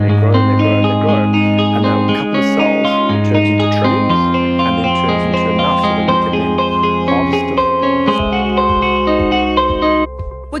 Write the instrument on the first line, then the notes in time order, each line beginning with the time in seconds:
clean electric guitar
0.10 G#2
0.34 C4
0.59 D#4
0.84 G#4
1.09 G#3
1.34 D#4
1.59 G#4
1.84 C4
2.09 G#3
2.34 C#4
2.59 D#4
2.85 F4
3.09 G#2
3.35 D#4
3.60 G#4
3.84 C4
4.09 F2 F4
4.34 C4
4.59 F4
4.84 C4
5.09 G#3
5.34 C4
5.59 F4
5.84 G#3
6.08 F2 C5
6.33 G#4
6.58 C5
6.83 G#4
7.08 C#4
7.33 G#4
7.58 C5
7.83 C#4
8.07 G#3 C5
8.33 F#4
8.58 C5
8.82 F#4
9.07 D#4
9.32 F#4
9.57 C5
9.82 D#4